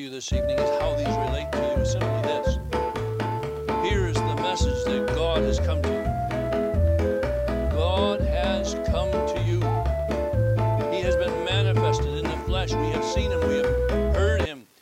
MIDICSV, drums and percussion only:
0, 0, Header, 1, 2, 480
1, 0, Start_track
1, 0, Tempo, 475813
1, 331, Time_signature, 9, 3, 24, 8
1, 14582, End_track
2, 0, Start_track
2, 0, Title_t, "Davul"
2, 318, Note_on_c, 9, 43, 89
2, 419, Note_off_c, 9, 43, 0
2, 585, Note_on_c, 9, 37, 70
2, 686, Note_off_c, 9, 37, 0
2, 811, Note_on_c, 9, 37, 59
2, 912, Note_off_c, 9, 37, 0
2, 944, Note_on_c, 9, 37, 21
2, 1045, Note_off_c, 9, 37, 0
2, 1066, Note_on_c, 9, 37, 64
2, 1167, Note_off_c, 9, 37, 0
2, 1179, Note_on_c, 9, 37, 22
2, 1280, Note_off_c, 9, 37, 0
2, 1286, Note_on_c, 9, 37, 54
2, 1386, Note_off_c, 9, 37, 0
2, 1416, Note_on_c, 9, 37, 26
2, 1517, Note_off_c, 9, 37, 0
2, 1541, Note_on_c, 9, 37, 81
2, 1642, Note_off_c, 9, 37, 0
2, 1661, Note_on_c, 9, 37, 28
2, 1761, Note_off_c, 9, 37, 0
2, 1778, Note_on_c, 9, 43, 89
2, 1879, Note_off_c, 9, 43, 0
2, 1908, Note_on_c, 9, 37, 30
2, 2008, Note_off_c, 9, 37, 0
2, 2029, Note_on_c, 9, 37, 85
2, 2130, Note_off_c, 9, 37, 0
2, 2256, Note_on_c, 9, 37, 66
2, 2357, Note_off_c, 9, 37, 0
2, 2374, Note_on_c, 9, 37, 26
2, 2475, Note_off_c, 9, 37, 0
2, 2489, Note_on_c, 9, 43, 97
2, 2590, Note_off_c, 9, 43, 0
2, 2752, Note_on_c, 9, 37, 85
2, 2853, Note_off_c, 9, 37, 0
2, 2983, Note_on_c, 9, 37, 73
2, 3083, Note_off_c, 9, 37, 0
2, 3109, Note_on_c, 9, 37, 25
2, 3210, Note_off_c, 9, 37, 0
2, 3227, Note_on_c, 9, 37, 75
2, 3328, Note_off_c, 9, 37, 0
2, 3350, Note_on_c, 9, 37, 26
2, 3451, Note_off_c, 9, 37, 0
2, 3461, Note_on_c, 9, 37, 59
2, 3562, Note_off_c, 9, 37, 0
2, 3596, Note_on_c, 9, 37, 26
2, 3697, Note_off_c, 9, 37, 0
2, 3719, Note_on_c, 9, 37, 76
2, 3820, Note_off_c, 9, 37, 0
2, 3830, Note_on_c, 9, 37, 29
2, 3931, Note_off_c, 9, 37, 0
2, 3939, Note_on_c, 9, 43, 87
2, 4040, Note_off_c, 9, 43, 0
2, 4066, Note_on_c, 9, 37, 30
2, 4167, Note_off_c, 9, 37, 0
2, 4191, Note_on_c, 9, 37, 71
2, 4292, Note_off_c, 9, 37, 0
2, 4413, Note_on_c, 9, 37, 64
2, 4514, Note_off_c, 9, 37, 0
2, 4536, Note_on_c, 9, 37, 21
2, 4637, Note_off_c, 9, 37, 0
2, 4649, Note_on_c, 9, 43, 88
2, 4750, Note_off_c, 9, 43, 0
2, 4909, Note_on_c, 9, 37, 63
2, 5010, Note_off_c, 9, 37, 0
2, 5125, Note_on_c, 9, 37, 75
2, 5225, Note_off_c, 9, 37, 0
2, 5267, Note_on_c, 9, 37, 25
2, 5368, Note_off_c, 9, 37, 0
2, 5406, Note_on_c, 9, 37, 63
2, 5507, Note_off_c, 9, 37, 0
2, 5519, Note_on_c, 9, 37, 22
2, 5620, Note_off_c, 9, 37, 0
2, 5630, Note_on_c, 9, 37, 51
2, 5730, Note_off_c, 9, 37, 0
2, 5762, Note_on_c, 9, 37, 26
2, 5862, Note_off_c, 9, 37, 0
2, 5890, Note_on_c, 9, 37, 76
2, 5991, Note_off_c, 9, 37, 0
2, 6004, Note_on_c, 9, 37, 29
2, 6105, Note_off_c, 9, 37, 0
2, 6116, Note_on_c, 9, 43, 69
2, 6217, Note_off_c, 9, 43, 0
2, 6365, Note_on_c, 9, 37, 70
2, 6466, Note_off_c, 9, 37, 0
2, 6584, Note_on_c, 9, 37, 62
2, 6685, Note_off_c, 9, 37, 0
2, 6692, Note_on_c, 9, 37, 25
2, 6793, Note_off_c, 9, 37, 0
2, 6796, Note_on_c, 9, 43, 83
2, 6897, Note_off_c, 9, 43, 0
2, 6934, Note_on_c, 9, 37, 27
2, 7035, Note_off_c, 9, 37, 0
2, 7053, Note_on_c, 9, 37, 66
2, 7154, Note_off_c, 9, 37, 0
2, 7176, Note_on_c, 9, 37, 27
2, 7277, Note_off_c, 9, 37, 0
2, 7294, Note_on_c, 9, 37, 72
2, 7395, Note_off_c, 9, 37, 0
2, 7432, Note_on_c, 9, 37, 22
2, 7533, Note_off_c, 9, 37, 0
2, 7547, Note_on_c, 9, 37, 66
2, 7647, Note_off_c, 9, 37, 0
2, 7662, Note_on_c, 9, 37, 24
2, 7763, Note_off_c, 9, 37, 0
2, 7777, Note_on_c, 9, 37, 47
2, 7777, Note_on_c, 9, 43, 54
2, 7878, Note_off_c, 9, 37, 0
2, 7878, Note_off_c, 9, 43, 0
2, 7904, Note_on_c, 9, 37, 19
2, 8005, Note_off_c, 9, 37, 0
2, 8042, Note_on_c, 9, 37, 59
2, 8143, Note_off_c, 9, 37, 0
2, 8165, Note_on_c, 9, 37, 25
2, 8265, Note_off_c, 9, 37, 0
2, 8270, Note_on_c, 9, 43, 84
2, 8371, Note_off_c, 9, 43, 0
2, 8389, Note_on_c, 9, 37, 23
2, 8490, Note_off_c, 9, 37, 0
2, 8512, Note_on_c, 9, 37, 65
2, 8613, Note_off_c, 9, 37, 0
2, 8631, Note_on_c, 9, 37, 24
2, 8732, Note_off_c, 9, 37, 0
2, 8849, Note_on_c, 9, 37, 24
2, 8950, Note_off_c, 9, 37, 0
2, 8957, Note_on_c, 9, 43, 83
2, 9058, Note_off_c, 9, 43, 0
2, 9208, Note_on_c, 9, 37, 53
2, 9309, Note_off_c, 9, 37, 0
2, 9446, Note_on_c, 9, 37, 60
2, 9547, Note_off_c, 9, 37, 0
2, 9581, Note_on_c, 9, 37, 23
2, 9682, Note_off_c, 9, 37, 0
2, 9700, Note_on_c, 9, 37, 58
2, 9801, Note_off_c, 9, 37, 0
2, 9831, Note_on_c, 9, 37, 19
2, 9932, Note_off_c, 9, 37, 0
2, 9943, Note_on_c, 9, 37, 47
2, 10043, Note_off_c, 9, 37, 0
2, 10082, Note_on_c, 9, 37, 21
2, 10183, Note_off_c, 9, 37, 0
2, 10201, Note_on_c, 9, 37, 66
2, 10302, Note_off_c, 9, 37, 0
2, 10322, Note_on_c, 9, 37, 23
2, 10422, Note_off_c, 9, 37, 0
2, 10427, Note_on_c, 9, 43, 66
2, 10528, Note_off_c, 9, 43, 0
2, 10561, Note_on_c, 9, 37, 22
2, 10662, Note_off_c, 9, 37, 0
2, 10680, Note_on_c, 9, 37, 55
2, 10781, Note_off_c, 9, 37, 0
2, 10905, Note_on_c, 9, 37, 52
2, 11006, Note_off_c, 9, 37, 0
2, 11016, Note_on_c, 9, 37, 23
2, 11117, Note_off_c, 9, 37, 0
2, 11129, Note_on_c, 9, 43, 62
2, 11230, Note_off_c, 9, 43, 0
2, 11381, Note_on_c, 9, 37, 62
2, 11481, Note_off_c, 9, 37, 0
2, 11616, Note_on_c, 9, 37, 51
2, 11716, Note_off_c, 9, 37, 0
2, 11749, Note_on_c, 9, 37, 19
2, 11849, Note_off_c, 9, 37, 0
2, 11869, Note_on_c, 9, 37, 62
2, 11970, Note_off_c, 9, 37, 0
2, 11991, Note_on_c, 9, 37, 20
2, 12092, Note_off_c, 9, 37, 0
2, 12098, Note_on_c, 9, 37, 45
2, 12199, Note_off_c, 9, 37, 0
2, 12233, Note_on_c, 9, 37, 23
2, 12334, Note_off_c, 9, 37, 0
2, 12360, Note_on_c, 9, 37, 75
2, 12461, Note_off_c, 9, 37, 0
2, 12473, Note_on_c, 9, 37, 25
2, 12574, Note_off_c, 9, 37, 0
2, 12583, Note_on_c, 9, 43, 66
2, 12683, Note_off_c, 9, 43, 0
2, 12710, Note_on_c, 9, 37, 25
2, 12810, Note_off_c, 9, 37, 0
2, 13057, Note_on_c, 9, 37, 58
2, 13158, Note_off_c, 9, 37, 0
2, 13171, Note_on_c, 9, 37, 21
2, 13272, Note_off_c, 9, 37, 0
2, 13279, Note_on_c, 9, 43, 83
2, 13380, Note_off_c, 9, 43, 0
2, 13538, Note_on_c, 9, 37, 61
2, 13639, Note_off_c, 9, 37, 0
2, 13760, Note_on_c, 9, 37, 78
2, 13861, Note_off_c, 9, 37, 0
2, 13900, Note_on_c, 9, 37, 21
2, 14001, Note_off_c, 9, 37, 0
2, 14014, Note_on_c, 9, 37, 66
2, 14115, Note_off_c, 9, 37, 0
2, 14150, Note_on_c, 9, 37, 24
2, 14251, Note_off_c, 9, 37, 0
2, 14270, Note_on_c, 9, 37, 61
2, 14371, Note_off_c, 9, 37, 0
2, 14404, Note_on_c, 9, 37, 19
2, 14505, Note_off_c, 9, 37, 0
2, 14524, Note_on_c, 9, 37, 81
2, 14582, Note_off_c, 9, 37, 0
2, 14582, End_track
0, 0, End_of_file